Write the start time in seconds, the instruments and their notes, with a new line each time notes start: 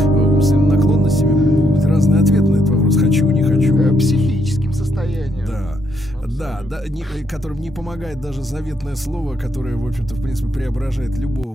Already playing: synth drone G1 G2, analog synth pad G2 C3 G3 D#4
4.31 synth drone G1 G2, analog synth pad A#2
5.76 analog synth pad D4